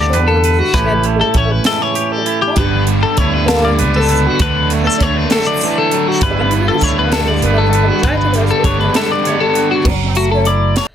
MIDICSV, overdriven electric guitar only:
0, 0, Header, 1, 2, 480
1, 0, Start_track
1, 0, Tempo, 607903
1, 591, Time_signature, 6, 3, 24, 8
1, 8583, End_track
2, 0, Start_track
2, 0, Title_t, "Overdriven electric guitar"
2, 0, Program_c, 0, 29
2, 2033, Note_on_c, 0, 43, 87
2, 2042, Note_on_c, 0, 50, 87
2, 2042, Note_on_c, 0, 55, 88
2, 2045, Note_on_c, 0, 59, 92
2, 2055, Note_on_c, 0, 62, 89
2, 2505, Note_off_c, 0, 50, 0
2, 2513, Note_off_c, 0, 55, 0
2, 2514, Note_on_c, 0, 50, 74
2, 2521, Note_off_c, 0, 59, 0
2, 2522, Note_on_c, 0, 55, 68
2, 2530, Note_off_c, 0, 62, 0
2, 2530, Note_on_c, 0, 59, 72
2, 2534, Note_on_c, 0, 62, 84
2, 2747, Note_off_c, 0, 59, 0
2, 2748, Note_off_c, 0, 62, 0
2, 2751, Note_on_c, 0, 62, 84
2, 2753, Note_off_c, 0, 43, 0
2, 2754, Note_off_c, 0, 55, 0
2, 2755, Note_off_c, 0, 50, 0
2, 2756, Note_on_c, 0, 59, 75
2, 2764, Note_on_c, 0, 50, 72
2, 2764, Note_on_c, 0, 55, 82
2, 2772, Note_on_c, 0, 43, 65
2, 2984, Note_off_c, 0, 50, 0
2, 2991, Note_off_c, 0, 55, 0
2, 2994, Note_on_c, 0, 50, 61
2, 3000, Note_off_c, 0, 59, 0
2, 3001, Note_on_c, 0, 55, 72
2, 3010, Note_on_c, 0, 59, 71
2, 3014, Note_off_c, 0, 62, 0
2, 3018, Note_on_c, 0, 62, 74
2, 3242, Note_off_c, 0, 43, 0
2, 3459, Note_off_c, 0, 50, 0
2, 3462, Note_off_c, 0, 55, 0
2, 3467, Note_off_c, 0, 59, 0
2, 3476, Note_on_c, 0, 50, 90
2, 3486, Note_on_c, 0, 54, 87
2, 3493, Note_on_c, 0, 57, 96
2, 3495, Note_off_c, 0, 62, 0
2, 3498, Note_on_c, 0, 62, 91
2, 3950, Note_off_c, 0, 50, 0
2, 3958, Note_off_c, 0, 54, 0
2, 3959, Note_on_c, 0, 50, 63
2, 3968, Note_on_c, 0, 54, 73
2, 3973, Note_off_c, 0, 57, 0
2, 3975, Note_off_c, 0, 62, 0
2, 3976, Note_on_c, 0, 57, 76
2, 3978, Note_on_c, 0, 62, 84
2, 4200, Note_off_c, 0, 62, 0
2, 4203, Note_on_c, 0, 62, 84
2, 4205, Note_off_c, 0, 54, 0
2, 4209, Note_off_c, 0, 57, 0
2, 4212, Note_on_c, 0, 57, 82
2, 4213, Note_off_c, 0, 50, 0
2, 4214, Note_on_c, 0, 54, 75
2, 4222, Note_on_c, 0, 50, 73
2, 4435, Note_off_c, 0, 50, 0
2, 4443, Note_off_c, 0, 54, 0
2, 4445, Note_on_c, 0, 50, 66
2, 4453, Note_off_c, 0, 57, 0
2, 4453, Note_on_c, 0, 54, 61
2, 4456, Note_on_c, 0, 57, 69
2, 4460, Note_off_c, 0, 62, 0
2, 4463, Note_on_c, 0, 62, 71
2, 4904, Note_off_c, 0, 50, 0
2, 4908, Note_off_c, 0, 54, 0
2, 4918, Note_on_c, 0, 43, 89
2, 4921, Note_on_c, 0, 50, 92
2, 4927, Note_on_c, 0, 55, 89
2, 4929, Note_off_c, 0, 57, 0
2, 4932, Note_on_c, 0, 59, 103
2, 4933, Note_off_c, 0, 62, 0
2, 4936, Note_on_c, 0, 62, 93
2, 5385, Note_off_c, 0, 50, 0
2, 5395, Note_on_c, 0, 50, 72
2, 5403, Note_off_c, 0, 55, 0
2, 5403, Note_off_c, 0, 59, 0
2, 5406, Note_off_c, 0, 62, 0
2, 5406, Note_on_c, 0, 55, 73
2, 5406, Note_on_c, 0, 59, 83
2, 5409, Note_on_c, 0, 62, 86
2, 5617, Note_off_c, 0, 59, 0
2, 5617, Note_off_c, 0, 62, 0
2, 5624, Note_off_c, 0, 55, 0
2, 5627, Note_off_c, 0, 50, 0
2, 5627, Note_on_c, 0, 59, 86
2, 5627, Note_on_c, 0, 62, 83
2, 5634, Note_on_c, 0, 55, 82
2, 5637, Note_on_c, 0, 50, 72
2, 5643, Note_off_c, 0, 43, 0
2, 5646, Note_on_c, 0, 43, 69
2, 5864, Note_off_c, 0, 50, 0
2, 5868, Note_off_c, 0, 55, 0
2, 5873, Note_on_c, 0, 50, 65
2, 5876, Note_off_c, 0, 59, 0
2, 5877, Note_on_c, 0, 55, 66
2, 5882, Note_off_c, 0, 62, 0
2, 5886, Note_on_c, 0, 59, 70
2, 5891, Note_on_c, 0, 62, 71
2, 6119, Note_off_c, 0, 43, 0
2, 6335, Note_off_c, 0, 50, 0
2, 6339, Note_on_c, 0, 43, 85
2, 6340, Note_off_c, 0, 55, 0
2, 6344, Note_off_c, 0, 59, 0
2, 6345, Note_on_c, 0, 50, 89
2, 6347, Note_off_c, 0, 62, 0
2, 6352, Note_on_c, 0, 55, 88
2, 6356, Note_on_c, 0, 59, 91
2, 6358, Note_on_c, 0, 62, 101
2, 6820, Note_off_c, 0, 50, 0
2, 6828, Note_off_c, 0, 55, 0
2, 6829, Note_on_c, 0, 50, 69
2, 6832, Note_off_c, 0, 59, 0
2, 6838, Note_on_c, 0, 55, 71
2, 6841, Note_off_c, 0, 62, 0
2, 6842, Note_on_c, 0, 59, 75
2, 6850, Note_on_c, 0, 62, 73
2, 7047, Note_off_c, 0, 62, 0
2, 7056, Note_off_c, 0, 59, 0
2, 7056, Note_on_c, 0, 62, 90
2, 7059, Note_off_c, 0, 55, 0
2, 7060, Note_off_c, 0, 50, 0
2, 7064, Note_off_c, 0, 43, 0
2, 7065, Note_on_c, 0, 59, 80
2, 7068, Note_on_c, 0, 55, 77
2, 7070, Note_on_c, 0, 50, 65
2, 7074, Note_on_c, 0, 43, 69
2, 7292, Note_off_c, 0, 50, 0
2, 7298, Note_off_c, 0, 55, 0
2, 7302, Note_on_c, 0, 50, 69
2, 7306, Note_off_c, 0, 59, 0
2, 7306, Note_off_c, 0, 62, 0
2, 7307, Note_on_c, 0, 55, 64
2, 7315, Note_on_c, 0, 59, 70
2, 7316, Note_on_c, 0, 62, 76
2, 7551, Note_off_c, 0, 43, 0
2, 7771, Note_off_c, 0, 50, 0
2, 7773, Note_off_c, 0, 55, 0
2, 7777, Note_off_c, 0, 59, 0
2, 7778, Note_off_c, 0, 62, 0
2, 8583, End_track
0, 0, End_of_file